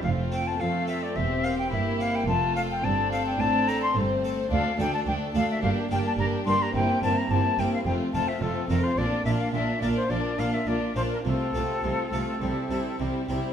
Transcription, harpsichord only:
X:1
M:4/4
L:1/8
Q:1/4=107
K:F
V:1 name="Harpsichord"
z [A,CF]2 [A,CF] z [B,CG]2 [B,CG] | z [A,CA]2 [A,CA] z [A,CA]2 [A,CA] | z [A,DA]2 [A,DA] z [B,DG]2 [B,DG] | z [B,CE]2 [B,CE] z [A,CF]2 [A,CF] |
z [B,DF]2 [B,DF] z [B,DF]2 [B,DF] | z [A,CF]2 [A,CF] z [CE]2 [CE] |]
V:2 name="Harpsichord" clef=bass
F,,2 F,2 E,,2 G,,2 | F,,2 G,,2 A,,2 G,,2 | D,, D,, D,, D,, G,, G,, G,, G,, | G,, G,, G,, G,, F,, F,, F,, F,, |
B,, B,, B,, B,, B,, B,, B,, B,, | C, C, C, C, C, C, C, C, |]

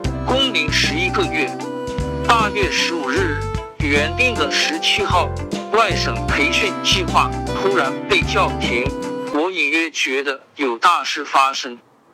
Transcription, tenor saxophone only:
X:1
M:4/4
L:1/16
Q:"Swing 16ths" 1/4=77
K:C
V:1 name="Tenor saxophone"
E4 G4 B8 | A3 z F3 G4 z F4 | E4 G2 B3 z G2 B3 c |]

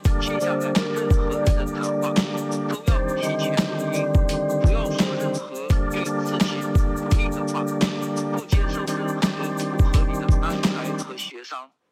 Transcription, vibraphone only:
X:1
M:4/4
L:1/16
Q:"Swing 16ths" 1/4=85
K:Gm
V:1 name="Vibraphone"
z d c2 B3 d z2 d z4 z | c2 e4 d6 c2 z2 | z16 | z16 |]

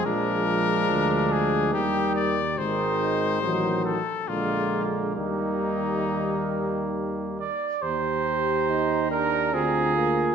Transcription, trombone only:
X:1
M:3/4
L:1/8
Q:1/4=70
K:Eb
V:1 name="Trombone" clef=bass
F,4 E,2 | E,2 E, z D,2 | E,4- E, z | z2 E D C B, |]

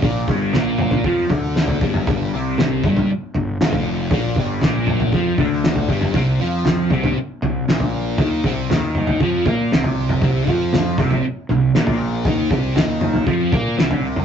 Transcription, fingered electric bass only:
X:1
M:4/4
L:1/8
Q:1/4=118
K:Bb
V:1 name="Fingered electric bass" clef=bass
B,,, G,,, B,,,2 F,, D,,2 G,,, | G,,, C,,2 G,,, z G,,, F,,,2 | B,,, G,,, B,,,2 F,, D,,2 G,,, | C,, F,,2 C,, z C,, B,,,2 |
E,, C,, E,,2 F,, B,, C,,2 | C,, F,,2 C,, z C,, B,,,2 | E,, C,, E,,2 F,, B,, C,,2 |]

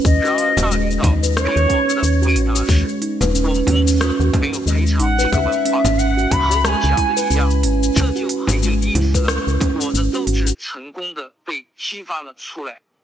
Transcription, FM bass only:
X:1
M:4/4
L:1/16
Q:"Swing 16ths" 1/4=91
K:C#m
V:1 name="FM bass" clef=bass
D,, z2 D,,,3 D,,3 D,, z2 D,,2 A,,,2 | D,, z2 D,,,3 D,,3 D,, z2 D,,2 A,,,2 | C,, z2 G,,,3 C,,3 C,, z2 C,,2 G,,,2 | C,, z2 G,,,3 C,,3 C,, z2 G,,, z G,,,2 |]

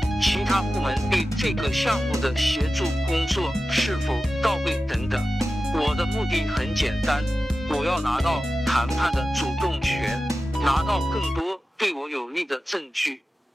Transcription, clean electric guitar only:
X:1
M:7/8
L:1/8
Q:1/4=129
K:C#m
V:1 name="Clean electric guitar"
D ^B, D C B,2 D | C B, E D C2 E | C B, E D C2 E | D ^B, D C B,2 D |
D ^B, D C B,2 D | C B, E D C2 E | C B, E D C2 E |]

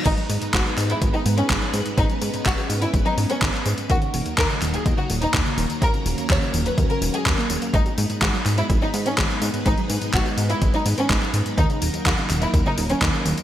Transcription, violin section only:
X:1
M:4/4
L:1/16
Q:1/4=125
K:G#m
V:1 name="Violin section"
D3 z F2 z E z D z C2 z3 | D3 z F2 z E z D z C2 z3 | F3 z A2 z G z F z D2 z3 | A3 z c2 z B z A z G2 z3 |
D3 z F2 z E z D z C2 z3 | D3 z F2 z E z D z C2 z3 | D3 z F2 z E z D z C2 z3 |]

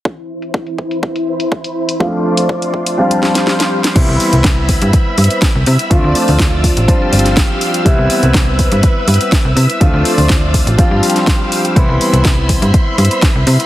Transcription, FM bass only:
X:1
M:4/4
L:1/16
Q:1/4=123
K:C
V:1 name="FM bass" clef=bass
z16 | z16 | C,, C,, z C,, z3 G,, z2 G,, z2 C,, C, z | D,, D,, z D,, z3 A,,, z G,,, G,,,3 z3 |
C,, C,, z C,, C,,3 G,, z2 G,, z2 C,, C, z | D,, D,, z D,, D,,3 A,,, z G,, z6 | C,, C,, z C,, z3 G,, z2 G,, z2 C,, C, z |]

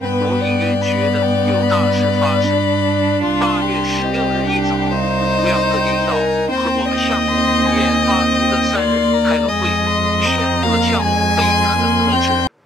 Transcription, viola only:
X:1
M:4/4
L:1/8
Q:1/4=78
K:Cm
V:1 name="Viola"
=B,2 B,4 D2- | D2 C D E4 | C2 C2 C2 B,2 | A,2 C B, A,2 B, C |]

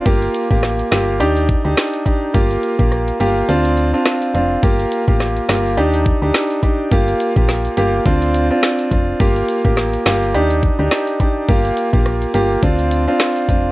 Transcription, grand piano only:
X:1
M:4/4
L:1/16
Q:"Swing 16ths" 1/4=105
K:Gm
V:1 name="Grand piano"
[B,FG]3 [B,FG]3 [B,FG]2 [DEG]3 [DEG]3 [DEG]2 | [B,FG]3 [B,FG]3 [B,FG]2 [CDF]3 [CDF]3 [CDF]2 | [B,FG]3 [B,FG]3 [B,FG]2 [DEG]3 [DEG]3 [DEG]2 | [B,FG]3 [B,FG]3 [B,FG]2 [CDF]3 [CDF]3 [CDF]2 |
[B,FG]3 [B,FG]3 [B,FG]2 [DEG]3 [DEG]3 [DEG]2 | [B,FG]3 [B,FG]3 [B,FG]2 [CDF]3 [CDF]3 [CDF]2 |]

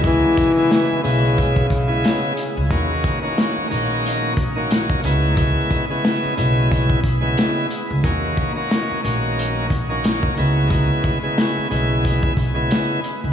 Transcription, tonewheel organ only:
X:1
M:4/4
L:1/16
Q:"Swing 16ths" 1/4=90
K:Dbdor
V:1 name="Tonewheel organ"
[D,A,CF]3 [D,A,CF]3 [D,A,CF]4 z [D,A,CF]3 z2 | [E,B,DG]3 [E,B,DG]3 [E,B,DG]4 z [E,B,DG]3 [D,A,CF]2 | [D,A,CF]3 [D,A,CF]3 [D,A,CF]4 z [D,A,CF]3 z2 | [E,B,DG]3 [E,B,DG]3 [E,B,DG]4 z [E,B,DG]3 [D,A,CF]2 |
[D,A,CF]3 [D,A,CF]3 [D,A,CF]4 z [D,A,CF]3 z2 |]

